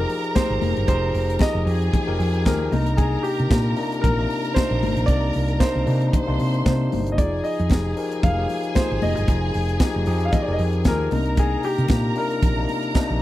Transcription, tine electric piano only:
Already playing: F3 D#4 G4 G#4 A#4
0.34 F3 D#4 G4 G#4
0.87 F3 D#4 G4 G#4
1.40 F3 D#4 G4 G#4
1.65 F3 D#4 G4 G#4
2.06 F3 D#4 G4 A#4
2.45 F3 D#4 G4 G#4
2.71 C3 A#3 D4 D#4
3.50 C3 A#3 D4 F4
3.76 C3 A#3 D4 D#4
4.18 C3 A#3 D4 D#4
4.55 C3 A#3 D4 D#4
5.08 C3 A#3 D4 D#4
5.60 C3 A#3 D4 D#4
5.86 C3 A#3 D4 D#4
6.27 C3 A#3 D4 D#4
6.64 C3 A#3 D4 D#4
7.18 F3 D#4 F4 G#4
7.70 F3 D#4 G4 G#4
7.97 F3 D#4 G4 A#4
8.37 F3 D#4 G4 G#4
8.75 F3 D#4 F4 G#4
9.27 F3 D#4 F4 G#4
9.80 F3 D#4 G4 G#4
10.06 F3 D#4 G4 G#4
10.47 F3 D#4 G4 A#4
10.85 F3 D#4 G4 G#4
11.11 C3 A#3 D4 D#4
11.89 C3 A#3 D4 F4
12.15 C3 A#3 D4 D#4
12.56 C3 A#3 D4 D#4
12.94 C3 A#3 D4 D#4

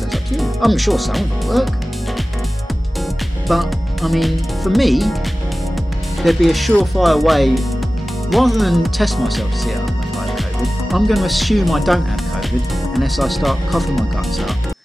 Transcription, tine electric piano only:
Already playing: G#3 A#3 B3 F#4
0.39 G#3 A#3 B3 F#4
0.90 G#3 A#3 B3 F#4
1.30 G#3 A#3 B3 F#4
2.07 G#3 A#3 B3 F#4
2.33 G#3 A#3 B3 F#4
2.95 D#3 F3 F#3 C#4
3.35 D#3 F3 F#3 C#4
4.49 D#3 F3 F#3 C#4
5.00 D#3 F3 F#3 C#4
5.40 D#3 F3 F#3 C#4
6.18 D#3 F3 F#3 C#4
6.43 D#3 F3 F#3 C#4
7.05 G#3 A#3 B3 F#4
7.45 G#3 A#3 B3 F#4
8.59 G#3 A#3 B3 F#4
9.11 G#3 A#3 B3 F#4
9.51 G#3 A#3 B3 F#4
10.28 G#3 A#3 B3 F#4
10.53 G#3 A#3 B3 F#4
11.16 D#3 F3 F#3 C#4
11.56 D#3 F3 F#3 C#4
12.69 D#3 F3 F#3 C#4
13.21 D#3 F3 F#3 C#4
13.61 D#3 F3 F#3 C#4
14.38 D#3 F3 F#3 C#4
14.64 D#3 F3 F#3 C#4

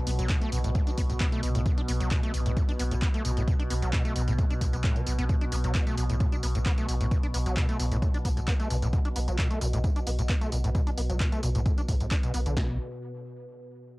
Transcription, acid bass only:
0.07 B3
0.19 F#3
0.29 B2
0.42 A3
0.52 B2
0.64 A2
0.75 A2
0.87 D4
0.98 B3
1.10 A2
1.20 B3
1.32 A3
1.43 B2
1.55 A2
1.66 B2
1.78 D4
1.88 B3
2.00 F#3
2.11 B2
2.23 A3
2.34 B2
2.46 A2
2.57 A2
2.69 D4
2.79 B3
2.91 A2
3.02 B3
3.14 A3
3.25 B2
3.37 A2
3.47 B2
3.59 D4
3.70 B3
3.82 F#3
3.93 B2
4.05 A3
4.16 B2
4.28 A2
4.39 A2
4.51 D4
4.61 B2
4.73 B3
4.84 A2
4.96 B2
5.07 B2
5.19 B3
5.30 B2
5.42 D4
5.52 B3
5.64 F#3
5.75 B2
5.87 A3
5.98 B2
6.10 A2
6.20 A2
6.32 D4
6.43 B3
6.55 A2
6.66 B3
6.78 A3
6.89 B2
7.01 A2
7.11 B2
7.23 D4
7.34 B3
7.46 F#3
7.57 B2
7.69 A3
7.79 B2
7.91 A2
8.02 A2
8.14 D4
8.25 B3
8.37 A2
8.48 B3
8.60 A3
8.70 B2
8.82 A2
8.93 B2
9.05 D4
9.16 B3
9.28 F#3
9.39 B2
9.51 A3
9.61 B2
9.73 A2
9.84 A2
9.96 D4
10.07 B3
10.19 A2
10.29 B3
10.41 A3
10.52 B2
10.64 A2
10.75 B2
10.87 D4
10.98 B3
11.10 F#3
11.20 B2
11.32 A3
11.43 B2
11.55 A2
11.66 A2
11.78 D4
11.88 A2
12.01 A2
12.11 D4
12.23 B2
12.34 B3
12.46 D3
12.57 B2

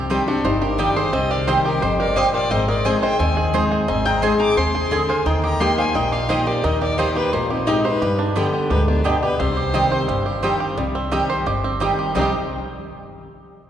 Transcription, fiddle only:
0.27 F#4
0.44 G4
0.62 A#4
0.78 D5
0.97 C5
1.13 D#5
1.31 D5
1.47 C5
1.65 A#4
1.82 C5
1.99 D5
2.16 F5
2.33 D5
2.51 D#5
2.68 D5
2.85 D#5
3.02 G5
3.19 G#5
3.88 G#5
4.06 A#5
4.22 C6
4.40 D6
4.57 C6
5.09 G#5
5.26 G5
5.43 A#5
5.60 C6
5.78 G#5
5.95 G5
6.12 F5
6.29 D#5
6.47 D5
6.64 D#5
6.82 D5
6.98 C5
7.16 B4
7.33 A#4
7.50 D#4
7.67 G4
7.84 B4
8.70 B4
8.88 D4
9.04 G4
9.22 B4
9.39 C5
12.15 C5

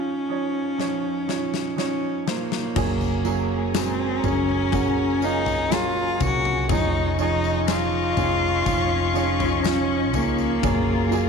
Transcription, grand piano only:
Already playing: F2 F3 D#4 F4 G#4 C#5
0.29 F3 D#4 C#5
0.78 F3 D#4 C#5
1.27 F3 D#4 C#5
1.77 F3 D#4 C#5
2.26 F3 D#4 C5
2.76 C#3 F#3 A#3 C#4 G#4
3.25 F#3 A#3 C#4 G#4
3.74 F#3 G#3 A#3 G#4
4.23 F#3 A#3 C#4 G#4
4.72 F#3 A#3 C#4 F#4
5.22 F#3 A#3 C#4 F4
5.70 F#3 A#3 C#4 G#4
6.20 F#3 A#3 C#4 G#4
6.69 F3 C#4 D#4 G#4
7.19 F3 C#4 D#4 G#4
7.68 F3 C#4 D#4 G#4
8.16 F3 C#4 D#4 G#4
8.65 F3 C#4 D#4 F4
9.14 F3 C#4 D#4 G#4
9.63 F3 C#4 D#4 F4
10.13 F3 C#4 D#4 G#4
10.63 C#3 F#3 A#3 C#4 G#4
11.11 F#3 A#3 C#4 G#4

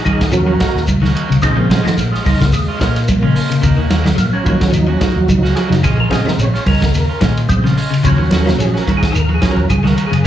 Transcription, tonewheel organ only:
0.05 D#4 G#4
0.31 F3 F#3 C#4 F#4 A#4
1.41 C#3 G#3 C4 D#4
1.58 A#3
1.71 G#3
1.85 D#4
1.97 A#3
2.12 G#3
2.25 D#4
2.40 A#3
2.53 G#3
2.81 A#3
4.18 A#3
4.33 C#4
4.44 F3 F#3 A#3 C#4
4.60 C#4
4.72 D#4
4.88 C#4
5.01 D#4
5.18 F#4
5.28 D#4
5.44 F#4
5.55 G#4
5.71 D#4
5.84 G#4
6.00 A#4
6.10 C#3 G#3 C4 G#4
6.28 A#4
6.40 C#5
6.68 A#4
7.48 C#3 G#3 C4
8.04 F3 F#3 C#4
8.38 A4
8.43 A#4
8.60 G#4
8.78 A#4
8.97 G#4
9.10 A4
9.15 A#4
9.34 G#4
9.43 F3 F#3 C#4
9.51 A#4
9.70 G#4
9.83 A4
9.87 A#4
10.06 G#4

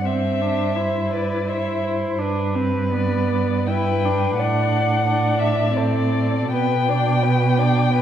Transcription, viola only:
0.04 C4
0.41 D4
0.76 E4
1.46 E4
2.18 D4
2.55 C4
2.91 B3
3.68 E4
4.05 D4
4.39 D4
5.08 D4
5.74 C4
6.52 B3
6.89 D4
7.24 B3
7.58 D4
7.93 B3

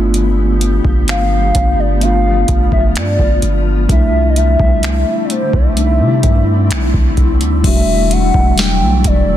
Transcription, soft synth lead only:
1.09 F5
1.80 D5
2.03 F5
2.73 E5
2.97 D5
3.91 E5
4.30 D#5
4.37 E5
5.25 D5
5.31 C5
5.54 E5
7.65 E5
8.13 F#5
8.60 G5
9.07 D5

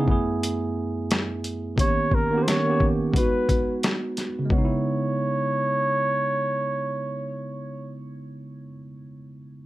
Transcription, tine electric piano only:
0.05 F#2 A3 B3
0.10 E4 G#4
1.76 D#3 A#3 B3
1.81 C#4 G4
2.31 D#3 A#3 B3
2.36 C#4 G4
2.65 D#3 A#3 B3
2.69 C#4 G4
3.12 G#3 B3
3.17 D#4 F#4
4.39 C#3
4.46 G#3
4.52 B3
4.58 D#4
4.65 E4

